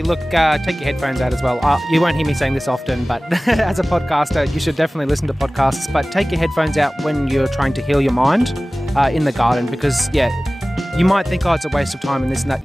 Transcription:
<<
  \new Staff \with { instrumentName = "Flute" } { \time 4/4 \key f \lydian \tempo 4 = 95 ees''8 g''4 f''8 f''8 bes''4 g''8 | ees''8 g''8 f''8 ees''16 f''4. r8. | r4 g''8 f''16 g''16 b''8 g''16 f''8. cis''8 | d''8 f''16 g''4. r8. g''8 f''16 g''16 |
bes''8 g''16 f''8. ees''8 g''8 f''16 g''4~ g''16 | }
  \new Staff \with { instrumentName = "Clean electric guitar" } { \time 4/4 \key f \lydian r4 r16 <ees' g' c''>16 r16 <ees' g' c''>16 r4 <ees' g' c''>16 r8. | r8 <ees' g' bes'>8 r8 <ees' g' bes'>8 <ees' g' c''>8 r16 <ees' g' c''>16 <ees' g' bes'>8 r8 | r4 r16 <b f' b'>16 r16 <b f' b'>16 r4 <b f' b'>16 r8. | r4 r16 <b f' a'>16 r16 <b f' b'>16 r16 <b f' a'>16 r16 <b f' b'>16 <b f' a'>16 r8. |
r4 r16 <ees' g' c''>16 r16 <ees' g' c''>16 r4 <ees' g' c''>16 r8. | }
  \new Staff \with { instrumentName = "String machine" } { \time 4/4 \key f \lydian << { <f bes g'>1~ | <f bes g'>1 | r1 | r1 |
r1 | } \\ { ees'1 | d1 | r1 | r1 |
r1 | } >> }
  \new Staff \with { instrumentName = "Clean electric guitar" } { \clef bass \time 4/4 \key f \lydian r8 bes16 g16 f16 r8 f16 r8 g16 r8. bes16 r16 | r1 | r8 b16 g16 f16 r8 f16 r8 g16 r8. b16 r16 | g16 r8 g16 r16 f16 f16 r16 g16 r8 g16 r16 bes16 r16 b16 |
r8 bes16 g16 f16 r8 f16 r8 g16 r8. bes16 r16 | }
  \new Staff \with { instrumentName = "Fingered electric bass" } { \clef bass \time 4/4 \key f \lydian f,,8 r16 bes,,16 r16 c,16 r16 c,16 c,16 r16 f,16 r8 g,,16 f,,16 g,,16 | r8 f,,8 r8 f,,8 f,,8 r16 f,,16 f,,8 r8 | g,,8 r16 b,,16 r16 d,16 r16 d,16 d,16 r16 g,16 r8 g,,16 g,,16 f,,16 | g,,8 r16 b,,16 r16 g,,16 r16 g,,16 b,,8 r16 bes,,16 r8 b,,16 g,,16 |
f,,8 r16 bes,,16 r16 c,16 r16 c,16 c,16 r16 f,16 r8 g,,16 f,,16 g,,16 | }
  \new DrumStaff \with { instrumentName = "Drums" } \drummode { \time 4/4 <hh bd>16 hh16 <hh bd>16 <hh sn>16 sn16 hh16 hh16 <hh sn>16 <hh bd>16 hh16 <hho bd>16 <hh sn>16 sn16 hh16 <hh sn>16 hh16 | r8 <cymc bd sn>8 r8 <bd sn>8 <bd sn>8. <bd sn>16 <cymc bd sn>4 | <hh bd>8 <hh bd>16 hh16 sn16 hh16 hh16 <hh sn>16 <hh bd>16 hh16 <hho bd>16 <hh sn>16 sn16 hh16 <hh sn>16 hh16 | <hh bd>16 hh16 <hh bd>16 <hh bd sn>16 sn16 hh16 hh16 <hh sn>16 <hh bd>16 <hh bd sn>16 hho16 hh16 sn16 hh16 hh16 hh16 |
<hh bd>16 hh16 <hh bd>16 hh16 sn16 hh16 hh16 <hh sn>16 <hh bd>16 hh16 <hho bd>16 <hh sn>16 sn8 <hh sn>16 hh16 | }
>>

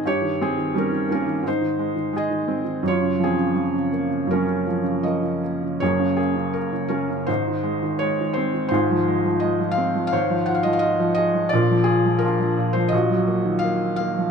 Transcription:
<<
  \new Staff \with { instrumentName = "Felt piano" } { \time 4/4 \key ges \lydian \tempo 4 = 85 << { des''8 aes'8 bes'8 bes'8 c''4 ees''4 | des''8 aes'4 r8 bes'4 ees''4 | des''8 aes'8 bes'8 bes'8 c''4 des''8 c''8 | c''4 ees''8 f''8 f''8 ges''32 f''32 ees''32 f''32 ees''8 ees''8 |
d''8 aes'8 bes'8. c''16 ees''4 f''8 f''8 | } \\ { g'8 c'8 des'8 des'8 ees'4 aes'4 | f'8 c'4 r8 des'4 bes'4 | <aes' bes'>2 ees'2 | <f' aes'>2 <c'' des''>2 |
<f' bes'>4 <d' f'>4 ges'2 | } >> }
  \new Staff \with { instrumentName = "Felt piano" } { \clef bass \time 4/4 \key ges \lydian g,16 ees8 ees16 g16 ees16 bes16 ees16 aes,16 ees16 aes16 ees16 aes16 ees16 c'16 ees16 | ges,16 des16 f16 des16 f16 des16 bes16 des16 ges,16 des16 f16 des16 f16 des16 bes16 des16 | <ges,, ges,>16 des16 bes16 des16 bes16 des16 des'16 des16 <aes,, aes,>16 ees16 aes16 ees16 aes16 ees16 c'16 ees16 | <aes,, aes,>16 f16 aes16 f16 aes16 f16 c'16 f16 <aes,, aes,>16 f16 f'16 f16 f'16 f16 aes'16 f16 |
<bes,, bes,>16 f16 bes,16 f16 bes,16 f16 bes,16 f16 <bes,, bes,>16 ges16 bes16 ees16 bes8 bes16 f16 | }
>>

